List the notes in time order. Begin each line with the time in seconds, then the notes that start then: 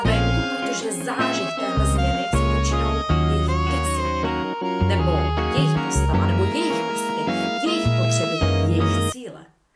0.05 A#1 A#2 G#3 C4 C#4 F4 G#4 F5
0.43 muted clean electric guitar stroke
0.62 G#3 C#4 F4
0.81 C4 C#4 G#4, muted clean electric guitar stroke
1.01 muted clean electric guitar stroke
1.19 A#2 G#3 C#4 F4 E5
1.39 muted clean electric guitar stroke
1.57 C4 C#4 A#4 D#5
1.77 C#2, muted clean electric guitar stroke
1.95 F5, muted clean electric guitar stroke
2.15 muted clean electric guitar stroke
2.33 C#2 A#2 G#3 A#3 C#4 F4 G#4 C#5
2.71 A#2 G#3 C#4 F4 D#5
2.91 muted clean electric guitar stroke
3.09 D#2 D#3 F#3 A#3 C#4 F4 F#4
3.48 C#5, muted clean electric guitar stroke
3.67 A#3 C#4 F#4
3.85 F#3 C#4 D#4, muted clean electric guitar stroke
3.98 C5
4.05 muted clean electric guitar stroke
4.23 D#3 A#3 C#4 F#4 A#4
4.43 muted clean electric guitar stroke
4.61 F#3 C#4 F4 A#4
4.81 F#2, muted clean electric guitar stroke
4.99 D#2 G#4, muted clean electric guitar stroke
5.19 muted clean electric guitar stroke
5.37 D#3 F#3 A#3 C#4 F#4 G#4
5.57 D#3
5.75 D#3 A#3 C#4 F#4 A#4, muted fingered electric bass stroke
5.95 C#2, muted clean electric guitar stroke
6.13 F#2 E3 G#3 A#3 C#4 E4 A#4
6.51 muted clean electric guitar stroke
6.70 E3 A#3 C#4
6.89 G#3 A#3 E4, muted clean electric guitar stroke
7.09 muted clean electric guitar stroke
7.27 F#2 E3 A#3 C#4 F5
7.47 muted clean electric guitar stroke
7.65 G#3 A#3 E4 E5
7.85 A#2, muted clean electric guitar stroke
8.03 muted clean electric guitar stroke
8.23 muted clean electric guitar stroke
8.39 F#2 D#3 E3 G#3 A#3 C#4 D#5
8.79 F#2 E3 A#3 C#4 D#5
8.99 muted clean electric guitar stroke